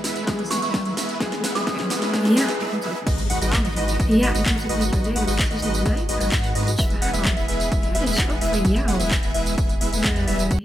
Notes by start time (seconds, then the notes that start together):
Already playing: E3 G#3 B3 G#4 B4 E5 B5, riser
0.04 G#3 B3 E4 B4 E5, snare, open hi-hat, tambourine
0.16 closed hi-hat, tambourine
0.26 E3 G#3 B3 E4 G#4 E5, kick, snare, closed hi-hat, tambourine
0.39 closed hi-hat, tambourine
0.51 G#3 B3 E4 B4 F#5 C#6, snare, open hi-hat, tambourine
0.62 G#3 B3 E4 B4 E5 C#6, closed hi-hat, tambourine
0.74 kick, snare, closed hi-hat, tambourine
0.85 G#3 B3 E4 B4 E5, closed hi-hat, tambourine
0.97 G#3 B3 E4 B4 E5, snare, open hi-hat, tambourine
1.09 closed hi-hat, tambourine
1.19 E3 G#3 B3 G#4 B4, kick, snare, closed hi-hat, tambourine
1.32 snare, closed hi-hat, tambourine
1.44 G#3 B3 E4 B4 F#5, snare, open hi-hat, tambourine
1.55 G#3 B3 E4 B4 E5 D#6, snare, closed hi-hat, tambourine
1.66 E3 G#3 B3 G#4, kick, snare, closed hi-hat, tambourine
1.79 snare, closed hi-hat, tambourine
1.90 G#3 B3 E4 B4 F#5, snare, open hi-hat, tambourine
2.02 G#3 B3 E4 B4 E5, snare, closed hi-hat, tambourine
2.12 E3 G#3 B3 E4 G#4, kick, snare, closed hi-hat, tambourine
2.25 snare, closed hi-hat, tambourine
2.36 E3 G#3 B3 E4 G#4 B4 E5, snare, open hi-hat, tambourine
2.48 snare, closed hi-hat, tambourine
2.60 G#3 B3 E4 B4 E5
2.83 G#3 B3 E4 B4 E5
3.06 G#1 D#3 F#3 G#3 B3 D#4 F#4 B4 D#5, kick, closed hi-hat, crash, tambourine, impact
3.18 closed hi-hat, tambourine
3.30 G#1 G#3 D#4 F#4 B4 F#5, open hi-hat
3.41 G#1 G#3 D#4 F#4 B4 D#5, closed hi-hat, tambourine
3.53 kick, clap, closed hi-hat, tambourine
3.65 G#1 G#3 D#4 F#4 B4 D#5, closed hi-hat, tambourine
3.76 G#1 G#3 D#4 F#4 B4 D#5, open hi-hat
3.88 closed hi-hat, tambourine
4.00 G#1 G#3 D#4 B4 D#5, kick, closed hi-hat, tambourine
4.11 closed hi-hat, tambourine
4.23 G#1 G#3 D#4 F#4 B4 D#5, open hi-hat
4.34 G#1 G#3 D#4 F#4 B4 D#5, closed hi-hat, tambourine
4.46 G#1 G#3 B4 F#5, kick, clap, closed hi-hat, tambourine
4.58 closed hi-hat, tambourine
4.69 G#1 G#3 D#4 F#4 B4 D#5, open hi-hat
4.81 closed hi-hat, tambourine
4.92 G#1 G#3 D#4 F#4 B4 D#5, kick, closed hi-hat, tambourine
5.04 closed hi-hat, tambourine
5.16 G#1 G#3 D#4 F#4 B4 F#5, open hi-hat
5.27 G#1 G#3 D#4 F#4 B4 D#5, closed hi-hat, tambourine
5.39 kick, clap, closed hi-hat, tambourine
5.51 G#1 G#3 D#4 F#4 B4 D#5, closed hi-hat, tambourine
5.62 G#1 G#3 D#4 F#4 B4 D#5, open hi-hat
5.74 closed hi-hat, tambourine
5.86 G#1 G#3 D#5, kick, closed hi-hat, tambourine
5.97 closed hi-hat, tambourine
6.09 G#1 G#3 D#4 F#4 B4 D#5, open hi-hat
6.20 G#1 G#3 D#4 F#4 B4 D#5, closed hi-hat, tambourine
6.32 G#2 G#3 B4 F#5, kick, clap, closed hi-hat, tambourine
6.44 closed hi-hat, tambourine
6.55 G#2 G#3 D#4 F#4 B4 D#5, open hi-hat
6.67 closed hi-hat, tambourine
6.79 E1 B2 E3 G#3 B3 E4 G#4 B4 E5, kick, closed hi-hat, tambourine
6.90 closed hi-hat, tambourine
7.02 E1 G#3 B3 E4 B4 F#5, open hi-hat
7.13 E1 G#3 B3 E4 B4 E5, closed hi-hat, tambourine
7.25 kick, clap, closed hi-hat, tambourine
7.37 E1 G#3 B3 E4 B4 E5, closed hi-hat, tambourine
7.48 E1 G#3 B3 E4 B4 E5, open hi-hat
7.60 closed hi-hat, tambourine
7.72 E1 G#3 E5, kick, closed hi-hat, tambourine
7.83 closed hi-hat, tambourine
7.95 E1 G#3 B3 E4 B4 E5, open hi-hat
8.06 E1 G#3 B3 E4 B4 E5, closed hi-hat, tambourine
8.18 E1 F#5, kick, clap, closed hi-hat, tambourine
8.30 closed hi-hat, tambourine
8.41 E1 G#3 B3 E4 B4 E5, open hi-hat
8.53 closed hi-hat, tambourine
8.65 E1 G#3 B3 E4 B4 E5, kick, closed hi-hat, tambourine
8.76 closed hi-hat, tambourine
8.88 E1 G#3 B3 E4 B4 F#5, open hi-hat
9.00 E1 G#3 B3 E4 B4 E5, closed hi-hat, tambourine
9.11 kick, clap, closed hi-hat, tambourine
9.23 E1 G#3 B3 E4 B4 E5, closed hi-hat, tambourine
9.34 E1 G#3 B3 E4 B4 E5, open hi-hat
9.46 closed hi-hat, tambourine
9.58 E1 B3 E4 B4 E5, kick, closed hi-hat, tambourine
9.69 closed hi-hat, tambourine
9.81 E1 G#3 B3 E4 B4 E5, open hi-hat
9.93 E1 G#3 B3 E4 B4 E5, closed hi-hat, tambourine
10.04 E2 G#3 B3 E4 B4 F#5, kick, clap, closed hi-hat, tambourine
10.16 closed hi-hat, tambourine
10.27 E1 G#3 B3 E4 B4 E5, open hi-hat
10.39 closed hi-hat, tambourine
10.51 F#1 A#2 C#3 F#3 A#3 C#4 F#4 C#5 F#5, kick, closed hi-hat, tambourine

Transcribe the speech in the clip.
Hetzelfde als dat je hem ging oppakken en zingen. Was Ja. het, ik moet ook dit verhaal met jou delen. ja, ik moet het met jou delen, want het is niet mijn verhaal, het is ons verhaal. Ja. Ja, dit is ook van jou. En eh,